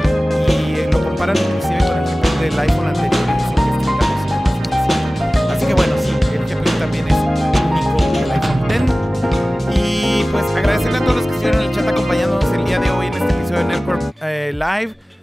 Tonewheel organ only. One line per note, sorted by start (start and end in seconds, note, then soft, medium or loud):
0.00 0.91 D#3 medium
0.00 0.91 G#3 medium
0.00 0.89 C4 medium
0.00 0.89 G#4 medium
0.92 1.80 D#3 medium
0.92 1.80 A#3 medium
0.92 2.68 C#4 medium
0.92 1.80 G4 medium
1.79 2.67 E3 medium
1.79 2.68 G#3 medium
1.79 2.68 F#4 medium
2.67 3.56 F3 medium
2.67 3.56 B3 medium
2.67 5.31 D#4 medium
2.67 3.56 G4 medium
3.57 5.32 G3 medium
3.57 7.95 C4 medium
3.57 5.32 A#4 medium
5.34 7.09 C#3 medium
5.34 8.84 G#3 medium
5.34 7.09 A#4 medium
7.09 8.85 D#3 medium
7.09 7.97 G#4 medium
7.99 8.86 C#4 medium
7.99 8.86 F4 medium
9.13 9.72 C3 medium
9.13 9.72 F3 soft
9.13 9.72 A#3 soft
9.76 10.60 C4 medium
9.76 10.61 F4 medium
9.76 10.67 G#4 medium
10.63 10.95 D#3 medium
10.63 10.96 G3 soft
10.63 10.96 A3 medium
10.63 12.19 D#4 medium
10.63 12.19 F4 medium
10.63 12.19 C5 loud
12.41 12.73 D3 soft
12.41 12.73 G#3 soft
12.41 12.74 B3 medium